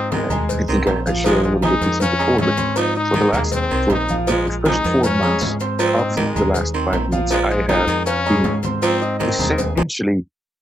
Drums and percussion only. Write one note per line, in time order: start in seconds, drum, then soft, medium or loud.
0.12 cowbell medium
0.12 high conga loud
0.12 low timbale medium
0.12 low agogo medium
0.12 maracas soft
0.30 high conga soft
0.30 low conga medium
0.30 low agogo loud
0.30 maracas medium
0.49 cowbell loud
0.49 high conga soft
0.49 low conga medium
0.49 maracas medium
0.68 high conga soft
0.68 low agogo medium
0.68 maracas soft
0.87 cowbell medium
0.87 high conga soft
0.87 low timbale medium
0.87 low agogo loud
0.87 maracas soft
1.06 high conga medium
1.06 maracas medium
1.24 cowbell loud
1.24 low agogo medium
1.24 maracas medium
1.44 high conga soft
1.44 maracas soft
1.62 cowbell medium
1.62 high conga loud
1.62 low timbale medium
1.62 low agogo loud
1.62 maracas soft
1.82 cowbell medium
1.82 maracas medium
2.00 cowbell loud
2.00 high conga soft
2.00 low agogo medium
2.00 maracas medium
2.19 high conga soft
2.19 low agogo loud
2.19 maracas soft
2.38 cowbell medium
2.38 high conga medium
2.38 low timbale medium
2.38 maracas soft
2.57 cowbell medium
2.57 high conga medium
2.57 low agogo medium
2.57 maracas medium
2.76 cowbell loud
2.76 high conga soft
2.76 low agogo loud
2.76 maracas medium
2.95 high conga soft
2.95 maracas soft
3.14 cowbell medium
3.14 high conga loud
3.14 low timbale medium
3.14 low agogo medium
3.14 maracas soft
3.33 high conga soft
3.33 low conga medium
3.33 low agogo loud
3.33 maracas medium
3.52 cowbell loud
3.52 high conga soft
3.52 low conga medium
3.52 maracas medium
3.71 high conga soft
3.71 low agogo medium
3.71 maracas soft
3.90 cowbell medium
3.90 high conga soft
3.90 low timbale medium
3.90 low agogo loud
3.90 maracas soft
4.09 high conga medium
4.09 maracas medium
4.27 cowbell loud
4.27 high conga soft
4.27 low agogo loud
4.27 maracas medium
4.47 high conga soft
4.47 maracas soft
4.65 cowbell medium
4.65 high conga loud
4.65 low timbale medium
4.65 low agogo loud
4.65 maracas soft
4.84 cowbell medium
4.84 high conga soft
4.84 maracas medium
5.03 cowbell loud
5.03 high conga soft
5.03 low agogo medium
5.03 maracas medium
5.23 high conga soft
5.23 low agogo loud
5.23 maracas soft
5.41 cowbell medium
5.41 high conga medium
5.41 low timbale medium
5.41 maracas soft
5.60 cowbell medium
5.60 low agogo medium
5.60 maracas medium
5.79 cowbell loud
5.79 high conga soft
5.79 low agogo loud
5.79 maracas medium
5.98 high conga soft
5.98 maracas soft
6.17 cowbell medium
6.17 high conga loud
6.17 low timbale medium
6.17 low agogo medium
6.17 maracas soft
6.36 high conga soft
6.36 low conga medium
6.36 low agogo loud
6.36 maracas medium
6.54 cowbell loud
6.54 high conga soft
6.54 low conga medium
6.54 maracas loud
6.74 high conga soft
6.74 low agogo medium
6.74 maracas soft
6.93 cowbell medium
6.93 high conga soft
6.93 low timbale medium
6.93 low agogo loud
6.93 maracas soft
7.12 high conga medium
7.12 maracas medium
7.31 cowbell loud
7.31 high conga soft
7.31 low agogo medium
7.31 maracas medium
7.51 high conga soft
7.51 maracas soft
7.69 cowbell medium
7.69 high conga loud
7.69 low timbale medium
7.69 low agogo loud
7.69 maracas soft
7.88 cowbell medium
7.88 high conga soft
7.88 maracas medium
8.06 cowbell loud
8.06 high conga soft
8.06 low agogo medium
8.06 maracas medium
8.26 high conga soft
8.26 low agogo loud
8.26 maracas soft
8.44 cowbell medium
8.44 high conga medium
8.44 low timbale medium
8.44 maracas soft
8.63 cowbell medium
8.63 high conga medium
8.63 low agogo medium
8.63 maracas medium
8.82 cowbell loud
8.82 high conga soft
8.82 low agogo loud
8.82 maracas medium
9.02 high conga soft
9.02 maracas soft
9.20 cowbell medium
9.20 high conga loud
9.20 low timbale medium
9.20 low agogo medium
9.20 maracas soft
9.39 high conga soft
9.39 low conga medium
9.39 low agogo loud
9.39 maracas medium
9.58 cowbell loud
9.58 high conga soft
9.58 low conga medium
9.58 high timbale medium
9.58 maracas medium
9.77 high bongo loud
9.77 high conga soft
9.77 low agogo medium
9.77 maracas soft